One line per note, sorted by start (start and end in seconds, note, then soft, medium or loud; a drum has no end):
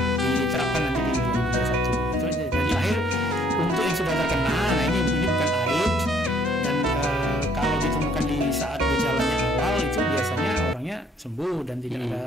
0.00 0.52 E2 medium
0.00 0.55 B2 medium
0.00 0.56 E3 medium
0.00 0.56 G3 medium
0.00 0.56 B3 medium
0.00 0.17 B4 loud
0.16 0.54 G4 medium
0.16 high conga soft
0.16 maracas soft
0.35 high conga medium
0.35 maracas medium
0.56 1.11 B1 medium
0.56 0.75 E3 medium
0.56 0.75 G3 medium
0.56 0.75 B3 medium
0.56 0.75 E4 medium
0.56 0.75 F#4 medium
0.56 0.98 G4 medium
0.56 high conga soft
0.56 maracas soft
0.75 0.94 B4 medium
0.75 muted steel-string acoustic guitar stroke medium
0.75 high conga soft
0.75 claves medium
0.75 maracas medium
0.95 1.14 E3 soft
0.95 1.15 G3 medium
0.95 1.15 B3 medium
0.95 1.15 D#4 medium
0.95 1.33 E4 medium
0.95 1.15 F#4 medium
0.95 high conga soft
0.95 maracas soft
1.14 2.07 B1 medium
1.14 1.54 E3 soft
1.14 1.54 G3 soft
1.14 1.54 B3 soft
1.14 1.37 E4 medium
1.14 1.54 F#4 medium
1.14 high conga soft
1.14 claves medium
1.14 maracas medium
1.34 1.54 F#4 medium
1.34 2.14 F#4 medium
1.34 high conga medium
1.34 maracas soft
1.53 2.12 B2 medium
1.53 2.14 F#3 medium
1.53 2.13 B3 medium
1.53 1.73 D#4 medium
1.53 2.12 D#4 medium
1.53 2.12 F#4 medium
1.53 high conga soft
1.53 maracas medium
1.73 2.12 B4 medium
1.73 high conga soft
1.73 claves medium
1.73 maracas soft
1.93 high conga medium
1.93 maracas medium
2.12 2.49 D#2 medium
2.12 2.33 F#3 medium
2.12 2.32 B3 medium
2.12 2.32 D#4 medium
2.12 2.32 F#4 medium
2.12 2.51 D#5 medium
2.12 high conga soft
2.12 maracas soft
2.32 muted steel-string acoustic guitar stroke medium
2.32 high conga soft
2.32 maracas medium
2.51 2.71 E2 medium
2.51 2.71 F#3 medium
2.51 2.71 B3 medium
2.51 2.72 D#4 medium
2.51 2.71 F#4 medium
2.51 2.90 B4 medium
2.51 2.94 B4 medium
2.51 high conga soft
2.51 claves medium
2.51 maracas soft
2.71 3.64 F#2 medium
2.71 3.11 F#3 soft
2.71 3.11 B3 soft
2.71 3.11 D#4 soft
2.71 3.11 F#4 soft
2.71 high conga medium
2.71 maracas medium
2.90 3.34 A#4 medium
2.90 high conga medium
2.90 maracas soft
3.10 3.70 C#3 medium
3.10 3.70 E3 medium
3.10 3.70 A#3 medium
3.10 3.69 C#4 medium
3.10 3.69 F#4 medium
3.10 high conga soft
3.10 claves medium
3.10 maracas medium
3.30 3.71 G#4 medium
3.30 3.69 A#4 medium
3.30 high conga soft
3.30 maracas soft
3.50 high conga medium
3.50 maracas medium
3.69 4.25 C#2 medium
3.69 3.89 E3 medium
3.69 3.90 A#3 medium
3.69 3.89 C#4 medium
3.69 3.89 E4 medium
3.69 3.89 F#4 medium
3.69 4.08 F#4 medium
3.69 high conga soft
3.69 maracas soft
3.89 4.09 C#5 medium
3.89 muted steel-string acoustic guitar stroke medium
3.89 high conga soft
3.89 claves medium
3.89 maracas medium
4.09 4.28 E3 medium
4.09 4.29 A#3 medium
4.09 4.29 C#4 medium
4.09 4.47 E4 medium
4.09 4.28 F#4 medium
4.09 4.52 A#4 medium
4.09 high conga soft
4.09 maracas soft
4.29 5.21 B1 medium
4.29 4.68 E3 soft
4.29 4.68 A#3 soft
4.29 4.68 C#4 soft
4.29 4.69 F#4 soft
4.29 high conga soft
4.29 claves medium
4.29 maracas medium
4.48 4.68 F#4 medium
4.48 4.70 G#4 medium
4.48 high conga medium
4.48 maracas soft
4.68 5.27 B2 medium
4.68 5.28 F#3 medium
4.68 5.28 B3 medium
4.68 4.87 D#4 medium
4.68 5.27 D#4 medium
4.68 5.27 F#4 medium
4.68 4.90 A4 loud
4.68 high conga soft
4.68 maracas medium
4.88 5.26 B4 medium
4.88 5.67 B4 medium
4.88 high conga soft
4.88 claves medium
4.88 maracas soft
5.07 high conga medium
5.07 maracas medium
5.27 5.82 F#2 medium
5.27 5.47 F#3 medium
5.27 5.47 B3 medium
5.27 5.47 D#4 medium
5.27 5.46 F#4 medium
5.27 5.66 D#5 medium
5.27 high conga soft
5.27 maracas soft
5.47 muted steel-string acoustic guitar stroke medium
5.47 high conga soft
5.47 maracas medium
5.66 5.85 F#3 soft
5.66 5.86 B3 soft
5.66 5.86 D#4 soft
5.66 5.85 F#4 medium
5.66 6.04 B4 medium
5.66 6.04 E5 loud
5.66 high conga soft
5.66 claves medium
5.66 maracas soft
5.85 6.78 E2 medium
5.85 6.25 F#3 soft
5.85 6.24 B3 soft
5.85 6.25 D#4 soft
5.85 6.25 F#4 soft
5.85 high conga medium
5.85 maracas medium
6.05 6.29 D#5 medium
6.05 high conga medium
6.05 maracas soft
6.24 6.83 B2 medium
6.24 6.85 E3 medium
6.24 6.84 G3 medium
6.24 6.84 B3 medium
6.24 6.83 F#4 medium
6.24 6.47 B4 medium
6.24 high conga soft
6.24 claves medium
6.24 maracas medium
6.45 6.66 C5 medium
6.45 high conga soft
6.45 maracas soft
6.64 6.84 B4 medium
6.64 high conga medium
6.64 maracas medium
6.83 7.39 B1 medium
6.83 7.02 E3 medium
6.83 7.03 G3 medium
6.83 7.03 B3 medium
6.83 7.03 E4 medium
6.83 7.03 F#4 medium
6.83 6.93 A4 medium
6.83 high conga soft
6.83 maracas soft
7.03 7.40 G4 medium
7.03 7.22 B4 medium
7.03 muted steel-string acoustic guitar stroke medium
7.03 high conga soft
7.03 claves medium
7.03 maracas medium
7.23 7.41 E3 medium
7.23 7.41 G3 medium
7.23 7.42 B3 medium
7.23 7.61 E4 medium
7.23 7.42 F#4 medium
7.23 high conga soft
7.23 maracas soft
7.42 8.35 F#1 medium
7.42 7.81 E3 soft
7.42 7.81 G3 soft
7.42 7.82 B3 soft
7.42 7.82 F#4 soft
7.42 high conga soft
7.42 claves medium
7.42 maracas medium
7.62 8.00 F#4 medium
7.62 7.82 A#4 medium
7.62 high conga medium
7.62 maracas soft
7.81 8.40 C#3 medium
7.81 8.40 E3 medium
7.81 8.40 A#3 medium
7.81 8.39 C#4 medium
7.81 8.01 E4 medium
7.81 8.40 F#4 medium
7.81 high conga soft
7.81 maracas medium
8.01 8.40 C#5 medium
8.01 high conga soft
8.01 claves medium
8.01 maracas soft
8.21 high conga medium
8.21 maracas medium
8.40 8.78 C#2 medium
8.40 8.59 E3 soft
8.40 8.59 A#3 medium
8.40 8.60 C#4 medium
8.40 8.60 F#4 medium
8.40 8.79 E5 medium
8.40 high conga soft
8.40 maracas soft
8.60 muted steel-string acoustic guitar stroke medium
8.60 high conga soft
8.60 maracas medium
8.80 8.99 C#2 medium
8.80 8.98 E3 medium
8.80 8.98 A#3 medium
8.80 8.99 C#4 medium
8.80 8.99 F#4 medium
8.80 9.17 A#4 loud
8.80 9.18 C#5 medium
8.80 high conga soft
8.80 claves medium
8.80 maracas soft
8.99 9.92 B1 medium
8.99 9.38 E3 soft
8.99 9.38 A#3 soft
8.99 9.38 C#4 medium
8.99 high conga medium
8.99 maracas medium
9.18 9.58 D#4 medium
9.18 9.60 A4 loud
9.18 high conga medium
9.18 maracas soft
9.38 9.97 B2 medium
9.38 9.98 B3 medium
9.38 9.97 D#4 medium
9.38 high conga soft
9.38 claves medium
9.38 maracas medium
9.58 10.00 G4 medium
9.58 9.97 F#5 medium
9.58 high conga soft
9.58 maracas soft
9.79 high conga medium
9.79 maracas medium
9.98 10.53 F#2 medium
9.98 10.16 F#3 medium
9.98 10.16 B3 medium
9.98 10.17 D#4 medium
9.98 10.17 F#4 medium
9.98 10.37 F#4 medium
9.98 high conga soft
9.98 maracas soft
10.17 10.37 B4 medium
10.17 muted steel-string acoustic guitar stroke medium
10.17 high conga soft
10.17 claves medium
10.17 maracas medium
10.37 10.56 F#3 soft
10.37 10.56 B3 medium
10.37 10.74 D#4 medium
10.37 10.56 D#4 soft
10.37 10.56 F#4 medium
10.37 10.74 A4 medium
10.37 high conga soft
10.37 maracas soft
10.56 10.74 E2 medium
10.56 10.74 F#3 soft
10.56 10.74 B3 soft
10.56 10.74 D#4 soft
10.56 10.74 F#4 soft
10.56 high conga soft
10.56 claves medium
10.56 maracas medium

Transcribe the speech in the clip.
diterapkan nanti di 2021 itu aja. Dan terakhir untuk yang sudah terkena nah ini ini bukan aib. Dan eh, kalau ditemukan di saat gejalanya awal itu biasanya orangnya sembuh dan tidak ada